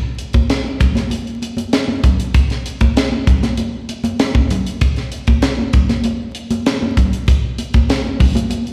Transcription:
0.19 closed hi-hat medium
0.33 kick medium
0.33 closed hi-hat soft
0.33 high conga medium
0.50 snare loud
0.50 closed hi-hat medium
0.50 muted conga soft
0.64 high conga medium
0.80 kick loud
0.80 closed hi-hat medium
0.80 low conga medium
0.95 snare soft
0.95 closed hi-hat soft
0.95 high conga medium
1.10 closed hi-hat medium
1.10 muted conga soft
1.10 high conga medium
1.27 closed hi-hat soft
1.42 closed hi-hat medium
1.42 muted conga soft
1.57 closed hi-hat medium
1.57 high conga medium
1.73 snare loud
1.73 closed hi-hat loud
1.73 muted conga soft
1.88 high conga medium
2.04 kick medium
2.04 closed hi-hat medium
2.04 muted conga soft
2.04 low conga loud
2.20 closed hi-hat medium
2.34 kick loud
2.34 closed hi-hat medium
2.34 muted conga soft
2.50 snare soft
2.50 closed hi-hat soft
2.66 closed hi-hat medium
2.81 kick medium
2.81 closed hi-hat soft
2.81 high conga medium
2.96 snare loud
2.96 closed hi-hat loud
2.96 muted conga soft
3.12 high conga medium
3.27 kick loud
3.27 closed hi-hat medium
3.27 low conga medium
3.43 snare soft
3.43 closed hi-hat soft
3.43 high conga medium
3.57 closed hi-hat medium
3.57 muted conga soft
3.57 high conga medium
3.89 closed hi-hat medium
3.89 muted conga soft
4.04 closed hi-hat medium
4.04 high conga medium
4.20 snare loud
4.20 closed hi-hat loud
4.20 muted conga soft
4.35 kick medium
4.35 high conga medium
4.50 closed hi-hat medium
4.50 muted conga soft
4.50 low conga loud
4.66 closed hi-hat medium
4.81 kick loud
4.81 closed hi-hat medium
4.81 muted conga soft
4.96 snare soft
4.96 closed hi-hat soft
5.12 closed hi-hat medium
5.27 kick medium
5.27 closed hi-hat soft
5.27 high conga medium
5.42 snare loud
5.42 closed hi-hat loud
5.58 high conga medium
5.73 kick loud
5.73 closed hi-hat medium
5.73 low conga medium
5.89 snare soft
5.89 closed hi-hat medium
5.89 high conga medium
6.04 closed hi-hat medium
6.04 muted conga soft
6.04 high conga medium
6.35 closed hi-hat medium
6.50 closed hi-hat medium
6.50 high conga medium
6.66 snare loud
6.66 closed hi-hat loud
6.66 muted conga soft
6.82 high conga medium
6.97 kick medium
6.97 closed hi-hat medium
6.97 muted conga soft
6.97 low conga medium
7.13 closed hi-hat medium
7.28 kick loud
7.28 closed hi-hat medium
7.28 muted conga soft
7.58 closed hi-hat medium
7.58 muted conga soft
7.74 kick medium
7.74 closed hi-hat soft
7.74 high conga medium
7.89 snare loud
7.89 closed hi-hat medium
7.89 muted conga soft
8.04 high conga medium
8.20 kick loud
8.20 open hi-hat medium
8.20 low conga medium
8.35 closed hi-hat medium
8.35 high conga medium
8.50 closed hi-hat medium
8.50 high conga medium
8.67 closed hi-hat soft

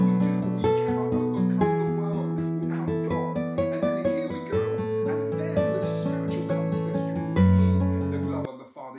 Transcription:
0.00 0.60 B2 medium
0.00 0.64 F#3 medium
0.00 0.19 A3 medium
0.00 0.19 D4 medium
0.00 0.60 B4 loud
0.20 0.41 A3 medium
0.20 0.61 D4 medium
0.42 0.65 A3 medium
0.64 1.59 B2 medium
0.64 1.57 A4 loud
0.88 1.11 B3 medium
1.12 1.57 B3 medium
1.12 1.57 D#4 medium
1.37 1.61 F#3 soft
1.61 4.51 E3 medium
1.61 2.82 G#4 medium
1.87 2.12 B3 soft
2.13 2.61 B3 soft
2.13 2.37 E4 medium
2.38 2.86 E4 soft
2.63 3.10 B3 soft
2.87 3.10 E4 soft
2.87 3.11 A4 medium
3.10 3.34 B3 soft
3.10 3.58 E4 soft
3.10 3.34 B4 medium
3.35 3.81 B3 soft
3.35 3.58 D5 medium
3.58 4.05 E4 medium
3.58 3.82 C#5 medium
3.82 4.04 B3 soft
3.82 4.04 D5 medium
4.05 4.50 B3 soft
4.05 4.28 E4 soft
4.05 4.30 C#5 medium
4.30 4.54 E4 soft
4.30 4.54 B4 medium
4.52 7.31 A2 medium
4.52 5.52 A4 medium
4.78 5.04 A3 medium
5.05 5.55 A3 soft
5.05 6.04 C#4 soft
5.32 5.81 E3 medium
5.57 6.04 A3 medium
5.57 6.46 D5 medium
5.82 6.49 E3 medium
6.05 6.27 A3 soft
6.05 6.93 C#4 medium
6.28 6.71 A3 medium
6.50 7.14 E3 medium
6.50 7.32 C#5 medium
6.72 6.93 A3 medium
6.94 7.32 A3 soft
6.94 7.33 C#4 medium
7.16 7.37 E3 medium
7.36 8.44 F#2 medium
7.36 8.39 B4 loud
7.58 7.79 A3 soft
7.80 8.22 A3 soft
7.80 8.45 C#4 soft
8.01 8.43 C#3 medium
8.23 8.45 A3 medium

